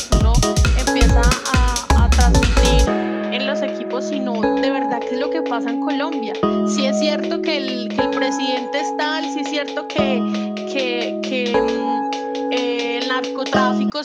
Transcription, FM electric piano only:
0.12 G#3 E4 F#4 D#5
0.43 G#3 E4 F#4 D#5
0.87 C#4 A4 B4 G#5
1.09 C#4 A4 B4 G#5
1.90 C#4 A4 B4 G#5
2.34 C#4 A4 B4 A5
2.57 C#4 A4 B4 G#5
2.65 C#4 A4 B4 G#5
2.87 G#3 E4 F#4 D#5
4.43 C#4 A4 B4 G#5
6.43 G#3 E4 F#4 D#5
7.99 C#4 A4 B4 G#5
9.98 G#3 E4 F#4 D#5
11.54 C#4 A4 B4 G#5
13.54 G#3 E4 F#4 D#5

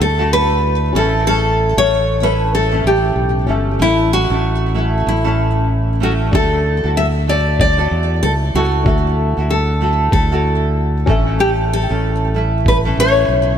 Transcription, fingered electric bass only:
0.01 D2
0.95 A1
1.77 A1
2.84 A1
3.16 B1
3.48 G1
3.80 A1
4.30 A1
5.07 A1
6.33 D2
6.84 D2
7.91 E2
8.23 C#2
8.55 C#2
8.86 D2
9.38 D2
10.12 D2
11.07 A1
11.91 A1
12.97 A1
13.28 B1

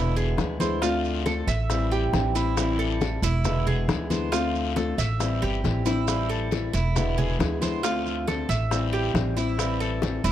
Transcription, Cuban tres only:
Already playing: E4
0.16 G#4
0.60 C5
0.82 F4
1.26 A4
1.48 E5
1.92 G4
2.35 E4
2.79 A4
3.23 E4
3.67 G#4
4.10 C5
4.32 F4
4.76 A4
4.98 E5
5.42 G4
5.86 E4
6.29 A4
6.73 E4
7.18 G#4
7.62 C5
7.83 F4
8.28 A4
8.49 E5
8.93 G4
9.37 E4
9.80 A4
10.24 E4

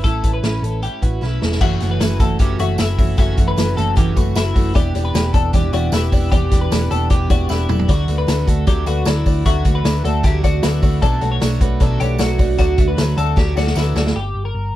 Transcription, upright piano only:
1.61 F#4 A4 E5
1.80 F#4 A4 F#5
2.01 F#4 A4 E5
2.20 F#4 A4 E5
2.40 F#4 A4 B4
2.59 F#4 A4 E5
2.79 F#4 A4 E5
2.98 F#4 A4 E5
3.18 F#4 A4 E5
3.38 F#4 A4 E5
3.57 F#4 A4 B4
3.77 F#4 A4 E5
3.97 F#4 A4 B4
4.16 F#4 A4 B4
4.36 F#4 A4 E5
4.55 F#4 A4 B4
4.75 E4 G4 D5
4.95 E4 G4 D5
5.15 E4 G4 D5
5.34 E4 G4 D5
5.53 E4 G4 D5
5.73 E4 G4 D5
5.93 E4 G4 B4
6.12 E4 G4 D5
6.31 E4 G4 D5
6.51 E4 G4 B4
6.71 E4 G4 D5
6.90 E4 G4 D5
7.10 E4 G4 D5
7.30 E4 G4 D5
7.49 E4 G4 B4
7.69 E4 G4 A4
7.88 F#4 A4 D5
8.08 F#4 A4 B4
8.27 F#4 A4 B4
8.47 F#4 A4 B4
8.67 F#4 A4 D5
8.86 F#4 A4 B4
9.06 F#4 A4 D5
9.26 F#4 A4 D5
9.45 F#4 A4 E5
9.65 F#4 A4 B4
9.84 F#4 A4 D5
10.04 F#4 A4 D5 F#5
10.24 F#4 A4 E5 A5
10.43 F#4 A4 D5
10.63 F#4 A4 B4 B5
10.82 F#4 A4 D5 C#6
11.02 A4 B4 D5
11.21 A4 B4 D5
11.41 A4 B4 D5
11.61 A4 B4 C#5
11.80 A4 B4 D5
11.99 A4 B4 C#5
12.19 A4 B4 D5
12.39 A4 B4 D5
12.58 F#4 A4 D5
12.78 F#4 A4 E5
12.97 F#4 A4 C#5
13.17 F#4 A4 D5
13.37 F#4 A4 D5
13.56 F#4 A4 D5
13.76 F#4 A4 B4 F#5
13.96 F#4 A4 D5 A5

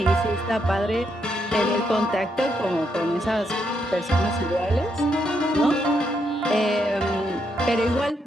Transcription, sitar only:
0.08 A#3
0.37 F4
0.66 F4
0.94 F4
1.23 G#3
1.51 A#3
2.10 F4
2.38 A#3
2.66 F4
2.94 G#3
3.24 F4
3.50 G#3
3.69 A#3
4.09 A#3
4.39 F4
4.70 F4
4.98 D4
5.12 D#4
5.25 F4
5.40 D#4
5.55 D4
5.70 C4
5.85 D4
6.00 A#3
6.45 A#3
7.01 G#3
7.30 F4
7.59 A#3
7.87 F4
7.97 G#3

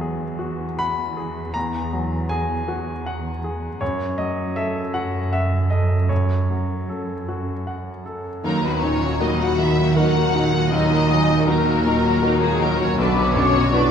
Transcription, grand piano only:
Already playing: E2 F#3 E5
0.01 G#4
0.39 F#4
0.79 F#5 B5
1.17 G#4
1.54 E2 A#5
1.93 F#3
2.29 G#4 G#5
2.68 F#4
3.06 F#5
3.44 G#4
3.81 F#2 C#5
4.18 F#3 D#5
4.56 A4 E5
4.94 F#4 F#5
5.33 E5 F#5
5.70 A4 D#5
6.09 F#2 C#5
6.50 F#3
6.89 A4
7.28 F#4
7.67 F#5
8.06 A4
8.44 D#2
8.83 A#2
9.20 A#3 F#4
9.59 F#3
9.96 F#4 A#4
10.34 A#2
10.72 D#2
11.10 F#3
11.47 F#4 A#4
11.85 A#2
12.22 F#4 A#4
12.60 F#3
12.98 B1
13.36 F#2
13.73 F#4 B4

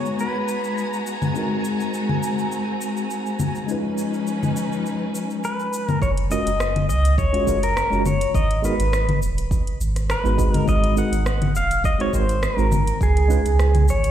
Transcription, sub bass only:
6.02 F#1
6.47 F#1
6.89 C#2
7.47 F#1
7.92 F#1
8.35 G#1
8.80 G#1
9.22 D#1
9.80 G#1
10.25 G#1
10.68 G#1
11.12 G#1
11.55 D#1
12.13 G#1
12.58 G#1
13.01 C#2
13.45 C#2
13.88 G#1

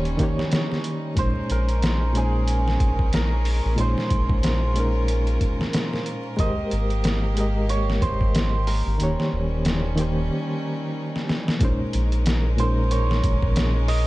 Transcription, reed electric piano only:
Already playing: D#3 A#3 C#4 G4 C#5
0.17 D#3 A#3 G4
0.23 C#5
1.15 A#2 G#3 C#4
1.19 D#4 C5
2.12 A#2 G#3 C#4
2.17 D#4 C5
3.76 A#2 G#3 C#4
3.80 D#4 C5
4.74 A#2 G#3 C#4
4.78 D#4 A#4
6.37 G#3 G4 A#4
6.43 C5
7.34 G#3 G4 A#4
7.40 D#5
8.98 D#3 A#3 G4
9.03 C#5
9.95 D#3 A#3 G4
10.01 C5
11.59 A#2 G#3 C#4
11.63 D#4 C5
12.56 A#2 G#3 C#4
12.61 D#4 A#4

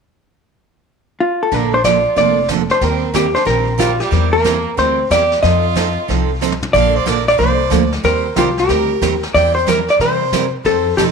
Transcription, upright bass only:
1.52 A#1
2.16 F1
2.81 D#2
3.46 A#1
4.12 E2
4.77 D2
5.10 E2
5.43 F2
6.09 C2
6.74 A#1
7.06 A#1
7.39 C2
7.71 D2
8.04 D#2
8.36 C2
8.69 D2
9.01 D#2
9.34 E2
9.99 C3
10.65 F2
10.98 F1

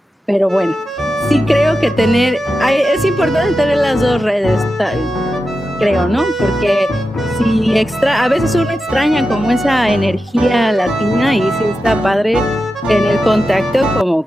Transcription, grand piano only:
0.98 D2 D3 F#3 A3 F#4
1.20 A1 A2 D3 F#3 A3
1.25 F#4
1.97 G1 G2 D3 G3 B3 G4
2.46 D2 D3 G3 B3 G4
2.96 A1 A2 C#3 E3 A3 E4
3.18 E1 E2 C#3 E3 A3 E4
3.93 A1 A2 C#3 F#3 A3 F#4
4.43 A1 A2 C#3 F#3 A3 F#4
4.91 B1 B2 D3 F#3 B3 F#4
5.14 F#1 F#2 D3 F#3 B3 F#4
5.89 E2 D3 E3 G#3 B3 E4
6.39 B1 B2 D3 G#3 B3 E4
6.89 A1 A2 C#3 E3 A3 E4
7.13 E1 E2 C#3 E3 A3 E4
8.38 A1 A2 C#3 E3 A3 E4
8.87 D2 D3 F#3 A3 F#4
9.11 A1 A2 D3 F#3 A3
9.15 F#4
9.86 G1 G2 D3 G3 B3 G4
10.36 D2 D3 G3 B3 G4
10.86 A1 A2 C#3 E3 A3 E4
11.09 E1 E2 C#3 E3 A3
11.13 E4
11.85 A1 A2 D3 F#3 A3 F#4
12.33 A1 A2 D3 F#3 A3 F#4
12.82 A#1 A#2 D3 F3 A#3 F4
13.04 F1 F2 D3 F3 A#3
13.09 F4
13.80 A1 A2 D3 F#3 A3 F#4

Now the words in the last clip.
pero bueno, sí creo que tener, es importante tener las dos redes, creo, ¿no? Porque si extra, a veces uno extraña como esa energía latina y sí está padre tener contacto como